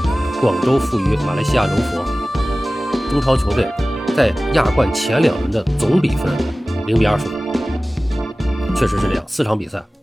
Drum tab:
HH |x-x-x-x-x-x-x-x-|x-x-x-x-x-x-x-x-|x-x-x-x-x-x-x-x-|x-x-x-o-x-x-----|
SD |----o-------o---|----o-------o---|----o--o---oo---|----o----------o|
T1 |----------------|----------------|----------------|------------o---|
T2 |----------------|----------------|----------------|--------------o-|
BD |o------o--o-----|o------o--o-----|o------o--o-----|o------o--o-----|